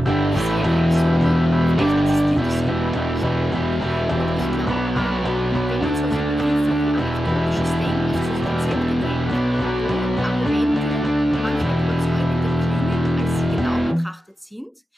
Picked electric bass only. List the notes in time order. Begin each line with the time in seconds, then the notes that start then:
0.06 G1
0.36 A1
0.64 E1
1.80 G1
2.36 E1
2.95 E1
3.22 E1
3.52 E1
4.11 E1
4.40 C2
4.67 B1
4.96 B1
5.25 B1
5.54 B1
5.82 D2
6.11 D2
6.40 D2
6.70 D2
6.98 E1
7.59 E1
7.85 E1
8.13 E1
8.73 E1
9.02 E1
9.30 B1
9.59 B1
9.89 B1
10.17 B1
10.46 D2
10.73 D2
11.03 D2
11.32 D2
11.62 E1
13.58 E1